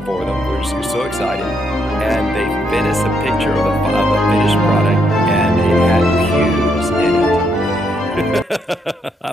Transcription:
0.02 B3 B4 B5
0.17 C2 C3 G3 C4 D#4 C5 D#5 C6
0.64 D4 D5 D6
0.80 B1 B2 G3 D4 F4 D5 D6
1.11 F4 F5 F6
1.40 C2 C3 G3 D#4 C5 D#5 D#6
1.72 C4 C5 C6
1.88 G#3 G#4 G#5
2.03 G3 D#4 G4 C5 G5
2.35 F3
2.47 G3 G4 G5
2.64 G#1 G#2 D#3 G#3 C4 D#4 G#4 C5 G#5
2.93 C4 C5 C6
3.10 A#3 A#4 A#5
3.25 G1 G2 D#3 A#3 C#4 D#4 A#4 C#5 A#5
3.55 C#4 C#5 C#6
3.85 G#1 G#2 G#3 C4 D#4 C5 C6
4.17 G#3 G#4 G#5
4.47 F3 F4 F5
5.09 F1 F2 A3 F4 A4 C5 A5
5.40 A3 F4 C5
5.55 C4 C5 C6
5.70 A3 C4 F4 C5 C6
6.00 A3 E4 F4 C5 E5 E6
6.29 D2 A3 D4 F4 D5 D6
6.34 D4
6.60 A3 F4 D5
6.76 F4 F5 F6
6.91 F1 F2 A3 D4 F4 A4 D5 F5 F6
7.21 A3 D4 D5 A5 A6
7.26 A4
7.38 A3 A4 A5
7.51 G1 G2 G3 B3 D4 G4 B4 D5 B5
7.98 C4 C5 C6
8.12 A1 A2 A3 C4 F4 C5 C6
8.16 C5

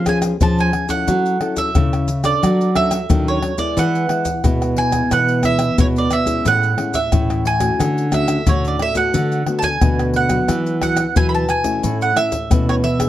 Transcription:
Already playing: F3
0.06 B3 C#4 G#4 G#5, pandeiro, tamborim, maracas, surdo
0.22 pandeiro, tamborim, maracas
0.41 F3 B3 C#4 G#4 A5, pandeiro, maracas, surdo
0.58 G#5, pandeiro, maracas
0.73 pandeiro, tamborim
0.89 C#4 E4 A4 F#5, pandeiro, maracas, surdo
1.08 F#3, pandeiro, maracas, surdo
1.26 pandeiro, maracas
1.41 C#4 E4 A4, pandeiro, tamborim
1.57 E5, pandeiro, maracas, surdo
1.75 C#3 C#4 E4 A4, pandeiro, tamborim, maracas, surdo
1.93 pandeiro, tamborim, maracas
2.08 pandeiro, maracas
2.24 D4 A4 D5, pandeiro, tamborim, maracas, surdo
2.43 F#3, pandeiro, tamborim, maracas, surdo
2.61 pandeiro, maracas
2.75 C#4 D4 A4 E5, pandeiro, tamborim, surdo
2.91 pandeiro, tamborim, maracas
3.09 D#3 F#3 C#4 D4 A4, pandeiro, maracas, surdo
3.28 C#5, pandeiro, maracas
3.42 pandeiro, tamborim
3.58 G#3 B3 E4 D5, pandeiro, maracas, surdo
3.77 E3 F#5, pandeiro, maracas, surdo
3.95 pandeiro, maracas
4.09 G#3 B3 E4, pandeiro, tamborim
4.25 pandeiro, maracas, surdo
4.44 B2 G#3 B3 E4, pandeiro, tamborim, maracas, surdo
4.62 pandeiro, tamborim, maracas
4.76 G#5, pandeiro
4.91 G#3 B3 E4, pandeiro, tamborim, maracas, surdo
5.10 B2 E3 F#5, pandeiro, tamborim, maracas, surdo
5.29 pandeiro, maracas
5.43 G#3 B3 E4 E5, pandeiro, tamborim, maracas, surdo
5.59 pandeiro, tamborim, maracas
5.78 B2 G#3 B3 E4 C#5, pandeiro, maracas, surdo
5.96 D5, pandeiro, maracas
6.11 E5, pandeiro, tamborim, maracas
6.25 G#3 C#4 E4, pandeiro, maracas, surdo
6.45 A2 F#5, pandeiro, maracas, surdo
6.63 pandeiro, maracas
6.77 G#3 C#4 E4, pandeiro, tamborim
6.94 E5, pandeiro, maracas, surdo
7.12 A2 E3 G#3 C#4 E4, pandeiro, tamborim, maracas, surdo
7.30 pandeiro, tamborim, maracas
7.45 G#5, pandeiro
7.60 A3 C#4 F#4, pandeiro, tamborim, maracas, surdo
7.80 D3, pandeiro, tamborim, maracas, surdo
7.98 pandeiro, maracas
8.12 A3 C#4 F#4 E5, pandeiro, tamborim, maracas, surdo
8.28 pandeiro, tamborim, maracas
8.46 A2 D3 A3 C#4 F#4 C#5, pandeiro, maracas, surdo
8.65 D5, pandeiro, maracas
8.79 E5, pandeiro, tamborim
8.95 A3 B3 F#4 F#5, pandeiro, maracas, surdo
9.14 D3, pandeiro, maracas, surdo
9.32 pandeiro, maracas
9.46 A3 B3 F#4, pandeiro, tamborim
9.59 A5, pandeiro, maracas, surdo
9.64 G#5
9.81 B2 D3 A3 B3 F#4, pandeiro, tamborim, maracas, surdo
9.99 pandeiro, tamborim, maracas
10.14 F#5, pandeiro
10.29 F#3 B3 F#4, pandeiro, tamborim, maracas, surdo
10.48 E3, pandeiro, tamborim, maracas, surdo
10.67 pandeiro, maracas
10.82 F#3 B3 F#4 F#5, pandeiro, tamborim, surdo
10.97 pandeiro, tamborim, maracas
11.16 B2 E3 F#3 B3 F#4 G#5, pandeiro, maracas, surdo
11.29 B5
11.34 A5, pandeiro, maracas
11.49 G#5, pandeiro, tamborim, maracas
11.64 A3 C#4 E4, pandeiro, maracas, surdo
11.84 A2, pandeiro, maracas, surdo
12.01 F#5, pandeiro, maracas
12.15 A3 C#4 E4 E5, pandeiro, tamborim, maracas
12.32 pandeiro, maracas, surdo
12.50 B2 E3 A3 C#4 E4, pandeiro, tamborim, maracas, surdo
12.69 C#5, pandeiro, tamborim, maracas
12.84 E5, pandeiro
12.99 B3 D4 G#4, pandeiro, tamborim, maracas, surdo

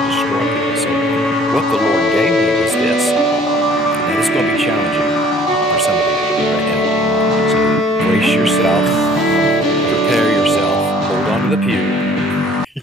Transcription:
Already playing: C#4
0.02 A4 C#5
0.09 A4 C#5
0.16 A4 C#5
0.24 A4 C#5
0.32 A4 C#5
0.40 D4 A4 C#5
0.47 A4 C#5
0.55 A4 C#5
0.61 A4 C#5
0.71 A4 C#5
0.77 A4 C#5
0.86 C#4 A4 C#5
0.92 A4 C#5
1.00 A4 C#5
1.09 A4 C#5
1.16 A4 C#5
1.24 A4 C#5
1.32 A4 C#5
1.39 A4 C#5
1.47 A4 C#5
1.54 A4 C#5
1.62 A4 C#5
1.69 A4 C#5
1.77 E4 A4 C#5
1.84 A4 C#5
1.92 A4 C#5
2.00 A4 C#5
2.08 A4 C#5
2.16 A4 C#5
2.23 A4 C#5
2.31 A4 C#5
2.38 A4 C#5
2.48 A4 C#5
2.54 A4 C#5
2.61 A4 C#5
2.70 B3 F#4 D5
2.77 F#4 D5
2.85 F#4 D5
2.92 F#4 D5
3.00 F#4 D5
3.07 F#4 D5
3.15 D4 F#4 D5
3.23 F#4 D5
3.31 F#4 D5
3.38 F#4 D5
3.46 F#4 D5
3.54 F#4 D5
3.61 F#4 D5
3.70 F#4 D5
3.76 F#4 D5
3.85 F#4 D5
3.92 F#4 D5
4.00 F#4 D5
4.07 E4 F#4 D5
4.16 F#4 D5
4.23 F#4 D5
4.30 F#4 D5
4.39 F#4 D5
4.46 F#4 D5
4.54 D4 F#4 D5
4.61 F#4 D5
4.69 F#4 D5
4.76 F#4 D5
4.84 F#4 D5
4.93 F#4 D5
5.00 F#4 D5
5.08 F#4 D5
5.15 F#4 D5
5.23 F#4 D5
5.31 F#4 D5
5.38 F#4 D5
5.47 F#4 D5
5.53 F#4 D5
5.62 F#4 D5
5.70 F#4 D5
5.76 F#4 D5
5.84 F#4 D5
5.92 F#4 D5
5.99 F#4 D5
6.07 F#4 D5
6.14 F#4 D5
6.23 F#4 D5
6.30 F#4 D5
6.38 D3 F#3 A3 D4
6.84 D3 F#3 A3 D4
7.30 D3 F#3 A3 D4
7.53 F#3 A3 D4
7.77 muted overdriven electric guitar stroke
8.00 F#3 A3 D4
8.25 D4
8.46 F#3 A3 D4
8.93 F#3 A3 D4
9.15 D3 F#3 A3 D4 E4
9.38 F#3 A3 D4
9.61 D3 F#3 A3 D4
9.85 F#3 A3 D4
10.07 G2 D3 G3 B3 D4
10.54 D3 G3 B3 D4
11.01 G2 D3 G3 B3 D4
11.24 G3 B3 D4
11.47 muted overdriven electric guitar stroke
11.70 G3 B3 D4
12.16 G3 B3 D4

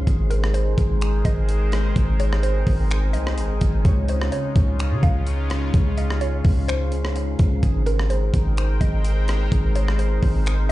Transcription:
Already playing: C#3 C#4 C5
0.07 G#1 G#3 C4 D#4 G#4 A#4 C5 G5, kick, closed hi-hat
0.30 C4 A#4, closed hi-hat
0.44 cross-stick
0.54 G#3 C5, closed hi-hat
0.78 G#1 G#4, kick, closed hi-hat
1.01 finger snap, closed hi-hat
1.25 G#1 G#3 D#5, kick, closed hi-hat
1.49 G#4, closed hi-hat
1.72 C4, cross-stick, closed hi-hat
1.96 G#1 G#3 G#5, kick, closed hi-hat
2.19 G#4 C#5, closed hi-hat
2.33 cross-stick
2.43 C4 C5, closed hi-hat
2.66 G#1 G#3, kick, open hi-hat
2.91 G#4, finger snap, closed hi-hat
3.13 C2 D#5, closed hi-hat
3.27 cross-stick
3.38 G#1 G#3, closed hi-hat
3.61 G#1, kick, closed hi-hat
3.85 C#2 C#3 G#3 C#4 F4 C#5 F5 C6, kick, closed hi-hat
4.08 C#4 C5, closed hi-hat
4.22 cross-stick
4.32 C#3 C#5, closed hi-hat
4.56 C#2 C#5, kick, closed hi-hat
4.79 finger snap, closed hi-hat
4.91 C#3
5.03 C#2 C#3 F5, kick, closed hi-hat
5.27 C#5, closed hi-hat
5.50 C#4, cross-stick, closed hi-hat
5.74 C#2 C#3 A#4, kick, closed hi-hat
5.97 D#5 F5, closed hi-hat
6.10 cross-stick
6.21 C#4 C#5, closed hi-hat
6.45 C#2 C#3, kick, open hi-hat
6.68 C5, finger snap, closed hi-hat
6.92 closed hi-hat
7.05 cross-stick
7.16 C#3, closed hi-hat
7.39 C#2, kick, closed hi-hat
7.63 G#1 G#3 C4 D#4 G#4 A#4 C5 G5, kick, closed hi-hat
7.86 C4 A#4, closed hi-hat
7.99 cross-stick
8.10 G#3 C5, closed hi-hat
8.34 G#1 G#4, kick, closed hi-hat
8.57 finger snap, closed hi-hat
8.81 G#1 G#3 D#5, kick, closed hi-hat
9.04 G#4, closed hi-hat
9.28 C4, cross-stick, closed hi-hat
9.52 G#1 G#3 F5, kick, closed hi-hat
9.75 G#4 C#5, closed hi-hat
9.88 cross-stick
9.99 C4 C5, closed hi-hat
10.22 G#1 G#3, kick, open hi-hat
10.46 G#4, finger snap, closed hi-hat

